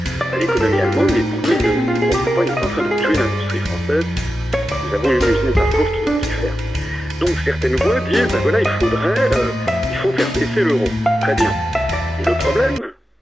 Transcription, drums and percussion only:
0.06 kick soft
0.06 hi-hat pedal medium
0.06 ride medium
0.41 ride soft
0.57 kick soft
0.57 ride medium
0.92 ride soft
1.08 kick soft
1.08 hi-hat pedal medium
1.08 ride medium
1.44 snare medium
1.44 ride soft
1.60 kick soft
1.60 ride medium
1.95 ride soft
2.11 kick soft
2.11 hi-hat pedal medium
2.11 ride medium
2.47 ride soft
2.63 kick soft
2.63 ride medium
2.98 ride soft
3.14 kick soft
3.14 hi-hat pedal medium
3.14 ride medium
3.50 ride soft
3.65 kick soft
3.65 ride medium
4.01 ride soft
4.17 kick soft
4.17 hi-hat pedal medium
4.17 ride medium
4.53 ride medium
4.68 kick soft
4.68 ride medium
5.04 ride soft
5.20 kick soft
5.20 snare soft
5.20 hi-hat pedal medium
5.20 ride medium
5.55 kick medium
5.55 ride medium
5.71 kick soft
5.71 ride medium
6.07 ride soft
6.23 kick soft
6.23 hi-hat pedal medium
6.23 ride medium
6.59 ride soft
6.75 kick soft
6.75 ride medium
7.10 ride soft
7.26 kick soft
7.26 hi-hat pedal medium
7.26 ride medium
7.62 ride medium
7.77 kick soft
7.77 ride medium
8.13 snare soft
8.13 ride soft
8.29 kick soft
8.29 hi-hat pedal medium
8.29 ride medium
8.64 ride soft
8.80 kick soft
8.80 ride medium
9.16 ride soft
9.32 kick soft
9.32 hi-hat pedal medium
9.32 ride medium
9.68 ride medium
9.83 kick soft
9.83 ride medium
10.18 snare medium
10.18 ride soft
10.34 kick soft
10.34 hi-hat pedal medium
10.34 ride medium
10.70 ride soft
10.86 kick soft
10.86 ride medium
11.21 ride soft
11.38 kick soft
11.38 hi-hat pedal medium
11.38 ride medium
11.73 ride medium
11.89 kick soft
11.89 ride medium
12.24 ride soft
12.40 kick soft
12.40 hi-hat pedal medium
12.40 ride medium

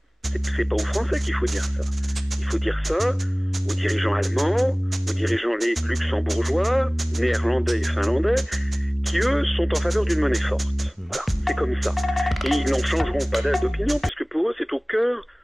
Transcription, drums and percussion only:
0.24 shaker soft
0.44 shaker soft
0.78 shaker medium
0.93 shaker soft
1.13 shaker soft
1.15 shaker soft
1.16 shaker soft
1.20 shaker soft
1.23 shaker soft
1.25 shaker soft
1.47 shaker medium
1.51 shaker soft
1.55 shaker soft
1.59 shaker soft
1.62 shaker soft
1.82 shaker soft
1.85 shaker soft
1.92 shaker soft
1.97 shaker soft
2.03 shaker soft
2.08 shaker soft
2.16 shaker medium
2.31 shaker soft
2.50 shaker soft
2.85 shaker medium
3.00 shaker soft
3.19 shaker soft
3.54 shaker medium
3.69 shaker soft
3.89 shaker soft
4.23 shaker medium
4.38 shaker soft
4.58 shaker soft
4.92 shaker medium
5.07 shaker medium
5.27 shaker soft
5.61 shaker medium
5.76 shaker soft
5.95 shaker soft
6.30 shaker medium
6.45 shaker soft
6.64 shaker soft
6.99 shaker medium
7.14 shaker soft
7.34 shaker soft
7.68 shaker medium
7.83 shaker medium
8.03 shaker soft
8.37 shaker medium
8.52 shaker medium
8.72 shaker soft
9.06 shaker medium
9.21 shaker soft
9.75 shaker medium
9.91 shaker medium
10.10 shaker soft
10.34 shaker medium
10.59 shaker medium
10.79 shaker soft
11.13 shaker medium
11.28 kick loud
11.28 shaker soft
11.47 low woodblock medium
11.47 shaker soft
11.82 shaker medium
11.97 low woodblock soft
11.97 shaker medium
12.03 low woodblock soft
12.08 low woodblock soft
12.16 low woodblock soft
12.16 shaker soft
12.19 low woodblock medium
12.26 low woodblock medium
12.31 finger snap soft
12.31 kick medium
12.36 finger snap soft
12.41 finger snap soft
12.46 finger snap medium
12.51 low woodblock medium
12.51 shaker medium
12.67 shaker soft
12.73 shaker soft
12.78 shaker soft
12.86 shaker soft
12.89 shaker soft
12.96 shaker soft
13.00 kick loud
13.00 low woodblock medium
13.20 shaker medium
13.34 finger snap medium
13.34 shaker medium
13.54 low woodblock medium
13.54 shaker soft
13.89 shaker medium
14.03 kick loud
14.03 low woodblock medium
14.03 shaker medium

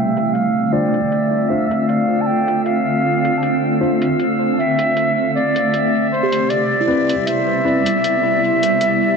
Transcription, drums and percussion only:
0.17 closed hi-hat soft
0.35 closed hi-hat soft
0.94 closed hi-hat soft
1.12 closed hi-hat soft
1.71 closed hi-hat soft
1.89 closed hi-hat soft
2.48 closed hi-hat soft
2.66 closed hi-hat soft
3.25 closed hi-hat soft
3.43 closed hi-hat soft
4.02 closed hi-hat soft
4.20 closed hi-hat soft
4.79 closed hi-hat soft
4.97 closed hi-hat soft
5.56 closed hi-hat soft
5.74 closed hi-hat soft
6.32 closed hi-hat soft
6.50 closed hi-hat soft
7.09 closed hi-hat soft
7.27 closed hi-hat soft
7.86 closed hi-hat soft
8.04 closed hi-hat soft
8.63 closed hi-hat soft
8.81 closed hi-hat soft

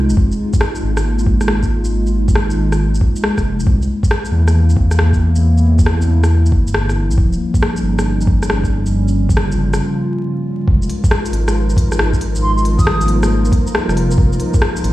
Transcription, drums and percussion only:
0.10 shaker medium
0.17 kick loud
0.32 shaker soft
0.53 kick loud
0.53 shaker medium
0.61 cross-stick loud
0.76 shaker soft
0.97 cross-stick medium
0.97 shaker medium
1.19 shaker soft
1.26 kick loud
1.41 cross-stick soft
1.41 shaker medium
1.48 cross-stick loud
1.63 kick medium
1.63 shaker soft
1.85 shaker medium
2.07 shaker soft
2.28 kick loud
2.28 shaker soft
2.35 cross-stick loud
2.50 shaker soft
2.72 cross-stick medium
2.72 shaker medium
2.94 shaker soft
3.01 kick loud
3.16 shaker medium
3.24 cross-stick loud
3.38 kick medium
3.38 cross-stick soft
3.38 shaker soft
3.60 shaker medium
3.67 kick loud
3.82 shaker soft
4.03 kick loud
4.03 shaker medium
4.11 cross-stick loud
4.25 shaker soft
4.48 cross-stick medium
4.48 shaker medium
4.70 shaker soft
4.77 kick loud
4.91 cross-stick soft
4.91 shaker medium
4.99 cross-stick loud
5.13 kick medium
5.13 shaker soft
5.35 shaker medium
5.58 shaker soft
5.79 kick loud
5.79 shaker soft
5.86 cross-stick loud
6.02 shaker soft
6.24 cross-stick medium
6.24 shaker medium
6.46 shaker soft
6.52 kick loud
6.67 shaker soft
6.74 cross-stick loud
6.89 cross-stick soft
6.89 shaker soft
7.11 shaker medium
7.18 kick loud
7.33 shaker soft
7.54 kick medium
7.54 shaker medium
7.63 cross-stick medium
7.76 shaker soft
7.99 cross-stick medium
7.99 shaker medium
8.21 shaker soft
8.27 kick loud
8.43 cross-stick medium
8.43 shaker medium
8.50 cross-stick loud
8.64 kick medium
8.64 shaker soft
8.86 shaker medium
9.08 shaker soft
9.29 kick loud
9.29 shaker medium
9.37 cross-stick loud
9.52 shaker soft
9.74 cross-stick medium
9.74 shaker medium
10.68 kick loud
10.82 shaker soft
10.90 open hi-hat medium
11.04 kick loud
11.04 shaker medium
11.11 cross-stick loud
11.26 open hi-hat soft
11.26 shaker soft
11.33 open hi-hat medium
11.48 cross-stick medium
11.48 shaker medium
11.70 shaker soft
11.77 kick loud
11.77 open hi-hat medium
11.92 cross-stick medium
11.92 shaker medium
11.99 cross-stick loud
12.13 kick medium
12.13 shaker soft
12.21 open hi-hat medium
12.35 shaker medium
12.58 shaker soft
12.65 open hi-hat medium
12.79 kick loud
12.79 shaker medium
12.87 cross-stick loud
13.01 open hi-hat soft
13.01 shaker soft
13.08 open hi-hat medium
13.23 cross-stick medium
13.23 shaker medium
13.45 shaker soft
13.52 kick loud
13.52 open hi-hat medium
13.67 shaker medium
13.75 cross-stick loud
13.89 cross-stick medium
13.89 shaker soft
13.97 open hi-hat medium
14.11 shaker medium
14.18 kick loud
14.33 shaker soft
14.40 open hi-hat medium
14.54 kick loud
14.54 shaker medium
14.62 cross-stick loud
14.77 open hi-hat soft
14.77 shaker soft
14.84 open hi-hat medium

